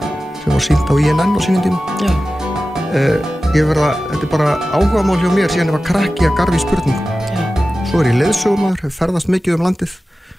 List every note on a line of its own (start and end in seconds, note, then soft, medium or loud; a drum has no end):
0.01 0.67 D3 medium
0.01 0.34 A3 medium
0.01 0.34 C#4 medium
0.01 0.34 D4 medium
0.01 0.34 F#4 medium
0.01 0.34 A4 medium
0.01 0.35 C#5 medium
0.01 0.36 F#5 medium
0.01 pandeiro medium
0.01 tamborim medium
0.01 maracas medium
0.01 surdo medium
0.20 pandeiro soft
0.20 maracas soft
0.35 0.49 D4 soft
0.35 0.50 A4 soft
0.35 0.50 C#5 soft
0.35 0.50 F#5 soft
0.35 pandeiro medium
0.35 maracas medium
0.49 0.97 A3 medium
0.49 0.98 C#4 medium
0.49 0.61 D4 medium
0.49 0.98 F#4 medium
0.49 0.61 A4 medium
0.49 0.61 C#5 medium
0.49 0.61 F#5 medium
0.49 pandeiro medium
0.49 tamborim medium
0.49 maracas medium
0.70 1.35 A2 medium
0.70 1.00 D3 medium
0.70 1.03 C#6 medium
0.70 pandeiro medium
0.70 tamborim medium
0.70 maracas medium
0.70 surdo loud
0.89 pandeiro soft
0.89 maracas soft
1.02 1.32 A3 medium
1.02 1.33 C#4 soft
1.02 1.20 D4 medium
1.02 1.33 F#4 medium
1.02 1.19 A4 medium
1.02 1.18 C#5 medium
1.02 1.17 F#5 medium
1.02 1.37 B5 medium
1.02 pandeiro medium
1.02 tamborim medium
1.18 1.37 A4 soft
1.18 1.36 C#5 soft
1.18 1.36 F#5 soft
1.18 pandeiro medium
1.18 tamborim medium
1.18 maracas medium
1.38 2.04 D3 medium
1.38 1.71 G3 soft
1.38 1.71 B3 soft
1.38 1.55 D4 medium
1.38 1.72 F#4 medium
1.38 1.55 G4 medium
1.38 1.55 B4 medium
1.38 1.55 F#5 medium
1.38 1.47 A5 medium
1.38 pandeiro medium
1.38 maracas medium
1.38 surdo medium
1.56 2.01 D3 medium
1.56 1.70 G4 soft
1.56 1.71 B4 soft
1.56 1.71 F#5 soft
1.56 pandeiro soft
1.56 tamborim medium
1.56 maracas soft
1.71 1.86 D4 soft
1.71 1.86 G4 soft
1.71 1.86 B4 soft
1.71 1.87 F#5 soft
1.71 2.37 C#6 medium
1.71 pandeiro medium
1.87 2.35 G3 soft
1.87 2.35 B3 medium
1.87 1.98 D4 medium
1.87 2.35 F#4 medium
1.87 1.98 G4 medium
1.87 1.98 B4 medium
1.87 1.98 F#5 medium
1.87 pandeiro medium
1.87 tamborim medium
1.87 maracas medium
2.07 2.73 D3 soft
2.07 pandeiro medium
2.07 tamborim medium
2.07 maracas medium
2.07 surdo loud
2.25 2.39 G4 soft
2.25 2.40 B4 soft
2.25 2.41 F#5 soft
2.25 pandeiro soft
2.25 maracas soft
2.39 2.70 G3 soft
2.39 2.70 B3 soft
2.39 2.57 D4 medium
2.39 2.70 F#4 medium
2.39 2.57 G4 medium
2.39 2.56 B4 medium
2.39 2.55 F#5 medium
2.39 2.73 B5 medium
2.39 pandeiro medium
2.39 maracas medium
2.56 2.75 G4 soft
2.56 2.74 B4 soft
2.56 2.73 F#5 soft
2.56 pandeiro medium
2.56 tamborim medium
2.56 maracas medium
2.75 3.42 E3 medium
2.75 3.05 B3 medium
2.75 3.06 D4 medium
2.75 3.08 E4 medium
2.75 3.09 G4 medium
2.75 3.05 G4 medium
2.75 3.10 B4 medium
2.75 3.10 D5 medium
2.75 pandeiro medium
2.75 tamborim medium
2.75 maracas medium
2.75 surdo medium
2.94 pandeiro soft
2.94 maracas soft
3.08 3.56 B3 medium
3.08 3.56 D4 soft
3.08 3.23 E4 soft
3.08 3.56 G4 medium
3.08 3.24 G4 soft
3.08 3.24 B4 soft
3.08 3.25 D5 medium
3.08 pandeiro medium
3.24 3.35 E4 medium
3.24 3.35 G4 medium
3.24 3.36 B4 medium
3.24 3.36 D5 medium
3.24 pandeiro medium
3.24 tamborim medium
3.24 maracas medium
3.43 4.10 B2 medium
3.43 3.74 C#3 medium
3.43 3.54 E6 medium
3.43 pandeiro medium
3.43 tamborim medium
3.43 maracas medium
3.43 surdo loud
3.62 3.91 B3 medium
3.62 3.92 D4 medium
3.62 3.92 G4 medium
3.62 pandeiro soft
3.62 maracas soft
3.77 3.94 E4 medium
3.77 3.94 G4 medium
3.77 3.92 B4 medium
3.77 3.92 D5 medium
3.77 4.11 D6 medium
3.77 pandeiro medium
3.77 tamborim medium
3.77 surdo medium
3.93 4.41 B3 medium
3.93 4.41 F#4 medium
3.93 4.11 G4 soft
3.93 4.41 A4 medium
3.93 4.11 B4 soft
3.93 4.10 D5 soft
3.93 pandeiro medium
3.93 tamborim medium
3.93 maracas medium
4.12 4.78 D3 medium
4.12 4.29 D4 medium
4.12 4.29 A4 medium
4.12 4.30 B4 medium
4.12 4.29 D5 medium
4.12 4.22 C#6 medium
4.12 pandeiro medium
4.12 maracas medium
4.12 surdo medium
4.30 4.75 D3 medium
4.30 4.45 A4 soft
4.30 4.46 B4 soft
4.30 4.46 D5 soft
4.30 pandeiro soft
4.30 tamborim medium
4.30 maracas soft
4.45 4.79 B3 soft
4.45 4.60 D4 soft
4.45 4.79 F#4 medium
4.45 4.60 A4 soft
4.45 4.79 A4 medium
4.45 4.61 B4 medium
4.45 4.61 D5 medium
4.45 5.15 E6 medium
4.45 pandeiro medium
4.45 maracas medium
4.61 4.72 D4 medium
4.61 4.72 A4 medium
4.61 4.73 B4 medium
4.61 4.73 D5 medium
4.61 pandeiro medium
4.61 tamborim medium
4.61 maracas medium
4.81 5.47 D3 medium
4.81 pandeiro medium
4.81 tamborim medium
4.81 maracas medium
4.81 surdo loud
4.99 5.29 B3 medium
4.99 5.29 F#4 medium
4.99 5.29 A4 medium
4.99 5.13 A4 soft
4.99 5.14 B4 soft
4.99 5.15 D5 soft
4.99 pandeiro soft
4.99 maracas soft
5.13 5.31 D4 medium
5.13 5.31 A4 medium
5.13 5.29 B4 medium
5.13 5.28 D5 medium
5.13 5.50 D6 medium
5.13 pandeiro medium
5.29 5.78 B3 medium
5.29 5.78 D4 medium
5.29 5.78 G#4 medium
5.29 5.49 A4 soft
5.29 5.48 B4 soft
5.29 5.47 D5 medium
5.29 pandeiro medium
5.29 tamborim medium
5.29 maracas medium
5.49 6.15 E3 medium
5.49 5.82 D4 medium
5.49 5.83 G#4 medium
5.49 5.83 B4 medium
5.49 5.84 E5 medium
5.49 pandeiro medium
5.49 tamborim medium
5.49 maracas medium
5.49 surdo medium
5.68 pandeiro soft
5.68 maracas soft
5.83 5.97 D4 soft
5.83 5.98 G#4 soft
5.83 5.99 B4 soft
5.83 5.99 E5 soft
5.83 pandeiro medium
5.98 6.46 B3 medium
5.98 6.09 D4 medium
5.98 6.47 D4 medium
5.98 6.47 G#4 medium
5.98 6.10 G#4 medium
5.98 6.10 B4 medium
5.98 6.10 E5 medium
5.98 pandeiro medium
5.98 tamborim medium
5.98 maracas medium
6.18 6.84 B2 medium
6.18 6.55 B5 loud
6.18 pandeiro medium
6.18 tamborim medium
6.18 maracas medium
6.18 surdo loud
6.37 pandeiro soft
6.37 maracas soft
6.51 6.73 B3 medium
6.51 6.69 D4 medium
6.51 6.73 D4 medium
6.51 6.73 G#4 medium
6.51 6.69 G#4 medium
6.51 6.68 B4 medium
6.51 6.67 E5 medium
6.51 6.88 A5 medium
6.51 pandeiro medium
6.51 tamborim medium
6.51 maracas medium
6.51 surdo medium
6.67 6.86 G#4 soft
6.67 6.86 B4 soft
6.67 6.85 E5 soft
6.67 pandeiro medium
6.67 tamborim medium
6.67 maracas medium
6.87 7.53 A2 medium
6.87 7.20 G3 medium
6.87 7.20 C#4 medium
6.87 7.20 E4 medium
6.87 7.03 G4 medium
6.87 7.04 A4 medium
6.87 7.05 C#5 medium
6.87 6.95 G5 medium
6.87 7.05 G5 medium
6.87 pandeiro medium
6.87 maracas medium
6.87 surdo medium
7.06 7.50 A2 medium
7.06 7.21 A4 soft
7.06 7.22 C#5 soft
7.06 7.37 E5 medium
7.06 7.22 G5 soft
7.06 pandeiro soft
7.06 tamborim medium
7.06 maracas soft
7.20 7.36 G4 soft
7.20 7.36 A4 soft
7.20 7.37 C#5 soft
7.20 7.37 G5 soft
7.20 pandeiro medium
7.36 7.67 G3 soft
7.36 7.67 C#4 medium
7.36 7.67 E4 medium
7.36 7.47 G4 medium
7.36 7.47 A4 medium
7.36 7.48 C#5 medium
7.36 7.54 F#5 medium
7.36 7.48 G5 medium
7.36 pandeiro medium
7.36 tamborim medium
7.36 maracas medium
7.56 8.15 A2 medium
7.56 8.22 E3 medium
7.56 7.73 A5 medium
7.56 pandeiro medium
7.56 tamborim medium
7.56 maracas medium
7.56 surdo loud
7.74 8.03 G3 medium
7.74 8.03 C#4 medium
7.74 8.03 E4 medium
7.74 7.89 A4 soft
7.74 7.89 C#5 soft
7.74 7.90 G5 soft
7.74 7.90 G5 medium
7.74 pandeiro soft
7.74 maracas soft
7.88 8.06 G4 medium
7.88 8.07 A4 medium
7.88 8.05 C#5 medium
7.88 8.70 F#5 medium
7.88 8.04 G5 medium
7.88 pandeiro medium
8.04 8.57 F#3 medium
8.04 8.57 A3 medium
8.04 8.58 C#4 medium
8.04 8.24 A4 soft
8.04 8.23 C#5 soft
8.04 8.23 G5 soft
8.04 pandeiro medium
8.04 tamborim medium
8.04 maracas medium
8.24 8.70 D3 medium
8.24 8.55 D4 medium
8.24 8.56 A4 medium
8.24 8.57 C#5 medium
8.24 8.58 F#5 medium
8.24 pandeiro medium
8.24 tamborim medium
8.24 maracas medium
8.24 surdo medium
8.42 pandeiro soft
8.42 maracas soft
8.57 8.70 F#3 medium
8.57 8.70 A3 medium
8.57 8.70 C#4 medium
8.57 8.70 D4 soft
8.57 8.70 A4 medium
8.57 8.70 C#5 soft
8.57 8.70 F#5 soft
8.57 pandeiro medium